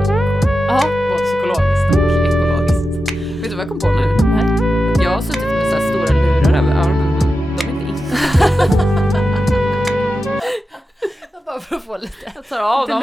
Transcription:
Already playing: fingered electric bass G1, tine electric piano G3 A4 B4 C#5 F#5
0.05 flugelhorn B4, closed hi-hat
0.42 flugelhorn C#5, kick, closed hi-hat
0.79 flugelhorn B4, finger snap, closed hi-hat
1.18 closed hi-hat
1.54 fingered electric bass F#1, flugelhorn C#5, closed hi-hat
1.89 tine electric piano E3 D4 F#4, kick, closed hi-hat
1.94 fingered electric bass E1, tine electric piano G4 G#4, flugelhorn D5
2.03 tine electric piano A4
2.31 closed hi-hat
2.68 kick, closed hi-hat
3.06 finger snap, closed hi-hat
3.44 closed hi-hat
3.80 fingered electric bass G1, flugelhorn B4, closed hi-hat
4.15 tine electric piano A2 A3, kick, closed hi-hat
4.19 fingered electric bass A1, string section C#3 G3 A3 E4, tine electric piano C4 G4, flugelhorn G4
4.27 tine electric piano C#4
4.57 flugelhorn B4, closed hi-hat
4.95 flugelhorn C#5, kick, closed hi-hat
5.31 finger snap, closed hi-hat
5.36 flugelhorn C#5
5.71 closed hi-hat
6.07 fingered electric bass C#2, closed hi-hat
6.12 flugelhorn B4
6.41 tine electric piano D3 C#4, flugelhorn B4, closed hi-hat
6.45 fingered electric bass D2, string section D3 F#3 C#4, tine electric piano E4 F#4, kick
6.50 flugelhorn A4
6.83 closed hi-hat
7.21 kick, closed hi-hat
7.58 finger snap, closed hi-hat
7.97 closed hi-hat
8.33 fingered electric bass F#1, flugelhorn B4, kick, closed hi-hat
8.68 fingered electric bass G1, tine electric piano G3 A4 F#5, flugelhorn A4, kick, closed hi-hat
8.72 string section C#3 A3 B3 G4, flugelhorn G4, tine electric piano B4
9.10 flugelhorn B4, closed hi-hat
9.47 flugelhorn B4, kick, closed hi-hat
9.85 finger snap, closed hi-hat
10.23 flugelhorn C#5, closed hi-hat

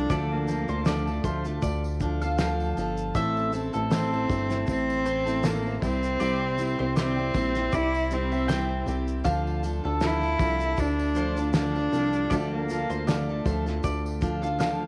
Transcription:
Already playing: cello D4, steel-string acoustic guitar A4
0.09 analog synth bass D2, steel-string acoustic guitar D3 F3 D4 F4 A4, cello A3, mandolin D5, kick, tambourine, shaker
0.31 cello A#3
0.48 steel-string acoustic guitar F3 D4 F4 A4, tambourine, shaker
0.68 analog synth bass D2, steel-string acoustic guitar D4 F4 A4, mandolin C5, shaker
0.85 steel-string acoustic guitar D3 F3 D4 F4 A4, cello A3, mandolin D5, snare, tambourine, shaker
1.07 steel-string acoustic guitar D4 F4 A4, tambourine
1.24 analog synth bass D2, steel-string acoustic guitar F3 D4 F4 A4, mandolin C5, kick, tambourine, shaker
1.45 steel-string acoustic guitar D4 F4 A4, shaker
1.62 analog synth bass D2, mandolin D5, kick, tambourine, shaker
1.84 tambourine
2.00 steel-string acoustic guitar F3 D4 F4 A4, kick, shaker
2.22 steel-string acoustic guitar D4 F4 A4, mandolin F5, tambourine, shaker
2.38 steel-string acoustic guitar D3 F3 D4 F4 A4, mandolin F5, snare, tambourine, shaker
2.60 tambourine
2.77 analog synth bass G1, steel-string acoustic guitar F3 D4 F4 A4, tambourine, shaker
2.97 shaker
3.15 analog synth bass A1, steel-string acoustic guitar A2 E3 A3 C4 E4 A4, mandolin E5, kick, tambourine, shaker
3.37 tambourine
3.52 steel-string acoustic guitar A3 C4 E4 A4, tambourine, shaker
3.73 analog synth bass A1, steel-string acoustic guitar A3 C4 E4 A4, mandolin A4, shaker
3.90 steel-string acoustic guitar A2 E3 A3 C4 E4 A4, cello C4, snare, tambourine, shaker
4.12 steel-string acoustic guitar A3 C4 E4 A4, tambourine
4.29 analog synth bass G1, steel-string acoustic guitar A3 C4 E4 A4, kick, tambourine, shaker
4.49 steel-string acoustic guitar A3 C4 E4 A4, snare, shaker
4.67 analog synth bass A1, cello C4, kick, tambourine, shaker
4.90 tambourine
5.04 steel-string acoustic guitar A3 C4 E4 A4, mandolin C5, shaker
5.26 steel-string acoustic guitar A3 C4 E4 A4, tambourine, shaker
5.43 steel-string acoustic guitar A2 E3 A3 C4 E4 A4, cello A#3, snare, tambourine, shaker
5.64 steel-string acoustic guitar A3 C4 E4 A4, tambourine
5.82 analog synth bass C2, steel-string acoustic guitar G3 C4 E4 G4, cello C4, kick, tambourine, shaker
6.03 shaker
6.20 analog synth bass C2, steel-string acoustic guitar C3 G3 C4 E4 G4, mandolin D5, tambourine, shaker
6.58 steel-string acoustic guitar G3 C4 E4 G4, tambourine, shaker
6.79 analog synth bass C2, steel-string acoustic guitar C4 E4 G4, mandolin C5
6.96 steel-string acoustic guitar C3 G3 C4 E4 G4, cello C4, mandolin D5, snare, tambourine, shaker
7.17 steel-string acoustic guitar C4 E4 G4
7.34 analog synth bass A#1, steel-string acoustic guitar G3 C4 E4 G4, mandolin C5, kick, tambourine, shaker
7.55 steel-string acoustic guitar C4 E4 G4, snare, shaker
7.72 analog synth bass C2, cello E4, mandolin D5, kick, tambourine, shaker
7.94 tambourine
8.11 steel-string acoustic guitar G3 C4 E4 G4, cello C4, shaker
8.32 steel-string acoustic guitar C4 E4 G4, mandolin E5, tambourine
8.48 steel-string acoustic guitar C3 G3 C4 E4 G4, mandolin G5, snare, tambourine, shaker
8.86 analog synth bass C2, steel-string acoustic guitar G3 C4 E4 G4, tambourine, shaker
9.08 shaker
9.24 analog synth bass D2, steel-string acoustic guitar D3 F3 D4 F4 A4, mandolin F5, kick, tambourine, shaker
9.47 tambourine
9.63 steel-string acoustic guitar F3 D4 F4 A4, tambourine, shaker
9.83 analog synth bass D2, steel-string acoustic guitar D4 F4 A4, mandolin A4
10.01 steel-string acoustic guitar D3 F3 D4 F4 A4, cello E4, snare, tambourine, shaker
10.21 steel-string acoustic guitar D4 F4 A4, tambourine
10.39 analog synth bass C2, steel-string acoustic guitar F3 D4 F4 A4, kick, tambourine, shaker
10.59 steel-string acoustic guitar D4 F4 A4, shaker
10.77 analog synth bass D2, cello D4, kick, tambourine, shaker
10.99 tambourine
11.15 steel-string acoustic guitar F3 D4 F4 A4, mandolin C5, shaker
11.36 steel-string acoustic guitar D4 F4 A4, tambourine, shaker
11.53 steel-string acoustic guitar D3 F3 D4 F4 A4, cello D4, snare, tambourine, shaker
11.75 steel-string acoustic guitar D4 F4 A4, tambourine
11.91 analog synth bass C2, steel-string acoustic guitar F3 D4 F4 A4, tambourine, shaker
12.13 shaker
12.30 analog synth bass D2, steel-string acoustic guitar D3 F3 D4 F4 A4, cello A3, mandolin D5, kick, tambourine, shaker
12.54 cello A#3
12.68 steel-string acoustic guitar F3 D4 F4 A4, tambourine, shaker
12.90 analog synth bass D2, steel-string acoustic guitar D4 F4 A4, mandolin C5, shaker
13.07 steel-string acoustic guitar D3 F3 D4 F4 A4, cello A3, mandolin D5, snare, tambourine, shaker
13.29 steel-string acoustic guitar D4 F4 A4
13.45 analog synth bass D2, steel-string acoustic guitar F3 D4 F4 A4, mandolin C5, kick, tambourine, shaker
13.66 steel-string acoustic guitar D4 F4 A4, snare, shaker
13.84 analog synth bass D2, mandolin D5, kick, tambourine, shaker
14.06 tambourine
14.21 steel-string acoustic guitar F3 D4 F4 A4, kick, shaker
14.42 steel-string acoustic guitar D4 F4 A4, mandolin F5, shaker
14.59 steel-string acoustic guitar D3 F3 D4 F4 A4, mandolin F5, snare, tambourine, shaker

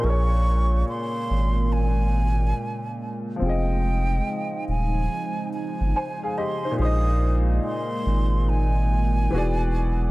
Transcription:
Already playing: upright piano A#2
0.00 ambient pad C#3 G#3 A#3 C#4, upright piano A#3 G#4
0.04 sub bass A#1, upright piano A#4, flute C#6
0.10 upright piano C#5
0.89 flute C6
1.31 sub bass G#1
1.73 flute G#5
3.36 upright piano F3 C4
3.41 sub bass F1, ambient pad F3 D#4, upright piano F4, flute G5
3.46 upright piano G#4 D#5
4.69 sub bass D#1, flute G#5
5.54 flute G#5
5.81 sub bass G1
5.96 upright piano C5 G#5
6.23 upright piano G#4 F5
6.38 upright piano G4 D#5, flute C6
6.65 upright piano D#4 C5
6.71 upright piano A#2 A#3
6.78 sub bass A#1, ambient pad A#3, upright piano G#4 C5, flute D#6
6.85 upright piano D#5
7.65 flute C6
8.06 sub bass G#1
8.49 flute G#5
9.31 sub bass E1, ambient pad D3 F#3 E4, upright piano E3 B3 F#4
9.36 upright piano G#4 D5

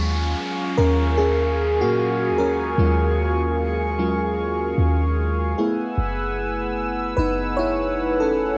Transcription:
Already playing: 808-style bass D#2, fm electric piano F#3 G#3 C#4 F4, analog synth pad G#4 F5 G#5 C#6, downlifter
0.78 808-style bass D#2, fm electric piano C#4 A#4
1.18 fm electric piano C#4 G#4
1.81 808-style bass A#2, fm electric piano A#3 F#4
2.30 808-style bass D#2
2.38 fm electric piano C#4 A#4
2.78 808-style bass D#2, fm electric piano F#3 G#3 C#4 F4
3.98 fm electric piano F#3 G#3 C#4 F4
4.78 808-style bass D#2
5.57 fm electric piano A3 B3 E4 G#4, analog synth pad B4 F#5 G#5 E6
5.98 808-style bass F#1
7.17 808-style bass F#1, fm electric piano D#4 B4
7.57 fm electric piano E4 C#5
8.20 fm electric piano C#4 A4

